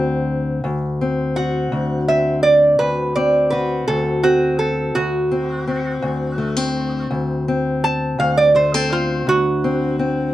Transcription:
0.00 0.63 D2 medium
0.00 0.60 C4 medium
0.00 0.61 F#4 medium
0.64 1.72 D2 medium
1.01 2.08 C4 medium
1.36 3.52 F#4 medium
1.36 2.05 F#5 medium
1.72 2.79 D2 medium
2.08 3.16 C4 medium
2.08 2.42 E5 medium
2.43 2.78 D5 medium
2.79 3.87 D2 medium
2.79 3.14 B4 medium
3.16 4.23 C4 soft
3.16 3.50 D5 medium
3.50 5.34 F#4 medium
3.50 3.85 B4 medium
3.88 4.95 D2 medium
3.88 4.22 A4 medium
4.23 4.98 C4 medium
4.23 4.58 F#4 medium
4.59 4.94 A4 medium
4.95 6.02 D2 medium
4.95 7.06 F#4 medium
5.31 5.67 C4 medium
5.67 6.38 C4 medium
6.02 7.10 D2 medium
6.38 6.56 A3 medium
6.56 7.46 C4 medium
7.11 8.18 D2 medium
7.48 8.54 C4 medium
7.84 8.18 A5 medium
8.19 9.26 D2 medium
8.19 8.36 F5 medium
8.37 8.54 D5 medium
8.55 8.74 A3 medium
8.55 8.72 C5 medium
8.74 9.27 C4 soft
8.74 8.91 A4 medium
8.93 9.26 F4 medium
9.27 10.34 D2 medium
9.27 10.34 F#4 medium
9.64 9.99 C4 medium
9.99 10.34 C4 medium

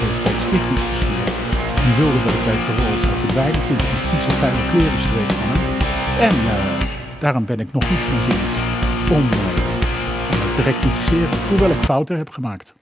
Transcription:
0.00 0.17 A#1 medium
0.00 0.55 A#2 medium
0.00 0.54 F3 loud
0.00 0.52 A#3 loud
0.26 0.42 A#1 medium
0.26 snare loud
0.26 open hi-hat medium
0.52 0.67 A#1 loud
0.52 1.76 A#2 medium
0.52 1.78 F3 medium
0.52 1.77 A#3 medium
0.76 1.07 A#1 medium
0.76 1.75 A#2 medium
0.76 1.77 F3 medium
0.76 kick medium
0.76 open hi-hat medium
0.81 1.78 A#3 medium
1.02 kick medium
1.27 1.43 A#1 medium
1.27 snare loud
1.27 open hi-hat medium
1.52 1.68 A#1 loud
1.52 1.77 A#2 medium
1.52 1.77 F3 medium
1.52 1.76 A#3 medium
1.52 kick loud
1.77 1.93 A#1 loud
1.77 2.52 A#2 medium
1.77 2.53 F3 medium
1.77 kick loud
1.77 open hi-hat medium
1.81 2.51 A#3 medium
2.04 2.19 A#1 medium
2.28 2.59 A#1 medium
2.28 snare loud
2.28 open hi-hat medium
2.52 3.79 A#2 medium
2.52 3.79 F3 medium
2.52 3.78 A#3 medium
2.78 2.94 A#1 medium
2.78 3.78 A#2 medium
2.78 3.79 F3 medium
2.78 3.79 A#3 medium
2.78 kick medium
2.78 open hi-hat medium
3.03 3.19 A#1 medium
3.03 kick loud
3.30 3.45 A#1 loud
3.30 snare loud
3.30 open hi-hat medium
3.53 3.70 A#1 loud
3.53 3.77 A#2 medium
3.53 3.78 F3 medium
3.53 3.78 A#3 medium
3.53 kick loud
3.79 3.95 C2 loud
3.79 4.58 C3 medium
3.79 4.56 G3 medium
3.79 kick loud
3.79 open hi-hat medium
3.83 4.54 C4 loud
4.04 4.20 C2 medium
4.30 4.45 C2 medium
4.30 snare loud
4.30 open hi-hat medium
4.54 4.70 C2 loud
4.54 5.79 C3 medium
4.54 5.81 G3 medium
4.54 5.80 C4 medium
4.79 5.11 C2 medium
4.79 5.79 C3 medium
4.79 5.80 G3 loud
4.79 5.81 C4 loud
4.79 kick medium
4.79 open hi-hat medium
5.05 kick medium
5.30 5.46 C2 loud
5.30 snare loud
5.30 open hi-hat medium
5.55 5.71 C2 loud
5.55 5.80 C3 medium
5.55 5.80 G3 medium
5.55 5.79 C4 medium
5.55 kick medium
5.80 5.96 C2 loud
5.80 6.55 C3 medium
5.80 6.56 G3 loud
5.80 6.56 C4 medium
5.80 kick loud
5.80 open hi-hat medium
6.07 6.22 C2 loud
6.31 6.62 C2 medium
6.31 snare loud
6.31 open hi-hat medium
6.57 6.82 C3 medium
6.57 6.82 G3 medium
6.57 6.81 C4 medium
6.80 kick medium
6.80 crash loud
7.81 7.98 A#1 medium
7.81 8.60 A#2 medium
7.81 8.58 F3 medium
7.81 8.56 A#3 loud
7.81 kick loud
7.81 crash loud
8.08 8.23 A#1 medium
8.31 8.48 A#1 medium
8.31 snare loud
8.31 open hi-hat medium
8.57 8.72 A#1 medium
8.57 9.81 A#2 medium
8.57 9.82 F3 medium
8.57 9.81 A#3 medium
8.82 9.13 A#1 loud
8.82 kick medium
8.82 open hi-hat medium
9.07 kick medium
9.32 9.48 A#1 medium
9.32 snare loud
9.32 open hi-hat medium
9.56 9.73 A#1 loud
9.56 9.80 A#2 medium
9.56 9.82 F3 medium
9.56 9.81 A#3 medium
9.56 kick medium
9.82 9.98 A#1 loud
9.82 10.56 A#2 medium
9.82 10.57 F3 medium
9.82 10.56 A#3 medium
9.82 kick loud
9.82 open hi-hat medium
10.07 10.22 A#1 medium
10.32 10.63 A#1 medium
10.32 snare loud
10.32 open hi-hat medium
10.57 11.83 A#2 medium
10.57 11.83 F3 medium
10.57 11.82 A#3 medium
10.82 10.98 A#1 medium
10.82 kick medium
10.82 open hi-hat medium
11.07 11.23 A#1 loud
11.07 kick medium
11.07 snare soft
11.33 11.49 A#1 medium
11.33 snare loud
11.33 open hi-hat medium
11.58 11.73 A#1 loud
11.58 11.83 A#2 medium
11.58 11.82 F3 medium
11.58 11.82 A#3 loud
11.58 kick medium
11.82 11.87 G#1 loud
11.82 11.87 G#2 medium
11.82 kick loud
11.82 open hi-hat medium

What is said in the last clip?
heeft bij het stichtingsbestuur en wilde dat ik bij het parool zou verdwijnen, vind ik een vieze, vuile klerenstreek van hem. En eh, daarom ben ik nog niet van zins om eh, eh, te rectificeren, hoewel ik fouten heb gemaakt.